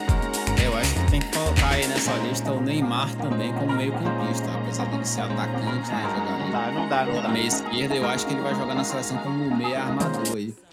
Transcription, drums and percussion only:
0.09 kick loud
0.09 closed hi-hat medium
0.09 shaker soft
0.22 closed hi-hat soft
0.22 shaker soft
0.34 open hi-hat loud
0.34 shaker medium
0.47 finger snap medium
0.47 closed hi-hat medium
0.47 shaker soft
0.58 kick loud
0.58 clap loud
0.58 closed hi-hat medium
0.58 shaker soft
0.72 closed hi-hat soft
0.72 shaker soft
0.83 clap medium
0.83 open hi-hat loud
0.83 shaker medium
0.97 closed hi-hat medium
0.97 shaker soft
1.08 kick loud
1.08 closed hi-hat medium
1.08 shaker soft
1.21 finger snap medium
1.21 closed hi-hat soft
1.21 shaker soft
1.33 snare medium
1.33 open hi-hat loud
1.33 shaker medium
1.46 closed hi-hat medium
1.46 shaker soft
1.58 kick loud
1.58 snare medium
1.58 clap loud
1.58 closed hi-hat medium
1.58 shaker soft
1.71 snare medium
1.71 closed hi-hat soft
1.71 shaker soft
1.82 open hi-hat loud
1.82 shaker medium
1.96 snare medium
1.96 closed hi-hat medium
1.96 shaker soft
10.00 closed hi-hat soft
10.00 mid tom soft
10.00 shaker soft
10.14 closed hi-hat soft
10.14 shaker soft
10.25 open hi-hat loud
10.25 shaker medium

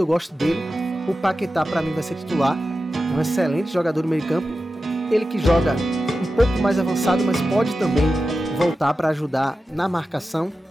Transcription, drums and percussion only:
5.45 kick loud
5.45 shaker medium
5.61 shaker soft
5.77 shaker soft
5.92 shaker soft
6.08 cross-stick loud
6.08 shaker medium
6.24 shaker soft
6.40 kick medium
6.56 shaker soft
6.71 shaker medium
6.88 shaker medium
7.19 shaker medium
7.34 cross-stick medium
7.34 shaker medium
7.51 shaker soft
7.83 shaker soft
7.98 kick loud
7.98 shaker medium
8.14 shaker soft
8.30 shaker soft
8.45 shaker soft
8.61 cross-stick loud
8.61 shaker medium

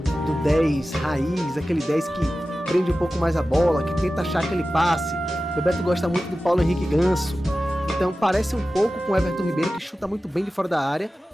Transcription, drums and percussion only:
0.04 kick loud
0.04 closed hi-hat medium
0.04 shaker medium
0.28 shaker soft
0.49 kick medium
0.49 closed hi-hat medium
0.49 shaker medium
0.73 shaker soft
0.92 finger snap medium
0.92 cross-stick medium
0.92 closed hi-hat medium
0.92 shaker medium
1.16 shaker soft
1.37 closed hi-hat medium
1.59 cross-stick soft
1.59 shaker soft
1.79 closed hi-hat medium
1.79 shaker medium
2.03 shaker soft
2.22 kick medium
2.22 closed hi-hat medium
2.22 shaker soft
2.46 shaker soft
2.66 finger snap medium
2.66 cross-stick loud
2.66 closed hi-hat medium
2.66 shaker medium
2.90 kick medium
2.90 shaker soft
3.10 closed hi-hat medium
3.10 shaker soft
3.34 shaker soft
3.53 kick loud
3.53 closed hi-hat medium
3.53 shaker medium
3.77 shaker soft
3.97 kick medium
3.97 closed hi-hat medium
3.97 shaker soft
4.21 shaker soft
4.40 finger snap medium
4.40 cross-stick loud
4.40 closed hi-hat medium
4.40 shaker medium
4.64 shaker soft
4.85 closed hi-hat medium
5.07 shaker soft
5.27 closed hi-hat medium
5.27 shaker medium
5.51 shaker soft
5.71 closed hi-hat medium
5.71 shaker soft
5.94 shaker soft
6.14 finger snap medium
6.14 cross-stick loud
6.14 closed hi-hat medium
6.14 shaker medium
6.38 shaker soft
6.58 kick loud
6.58 open hi-hat soft
6.58 shaker soft
6.82 cross-stick soft
6.82 shaker soft
7.01 closed hi-hat medium
7.01 shaker medium
7.25 cross-stick soft
7.25 shaker soft
7.44 kick medium
7.44 closed hi-hat medium
7.44 shaker medium
7.69 shaker soft
7.88 finger snap medium
7.88 cross-stick loud
7.88 closed hi-hat medium
7.88 shaker medium
8.13 shaker soft
8.32 closed hi-hat medium
8.56 cross-stick soft
8.56 shaker soft
8.76 closed hi-hat medium
8.76 shaker medium
8.99 shaker soft
9.18 kick medium
9.18 closed hi-hat medium
9.18 shaker soft
9.42 shaker soft
9.63 finger snap medium
9.63 cross-stick loud
9.63 closed hi-hat medium
9.63 shaker medium

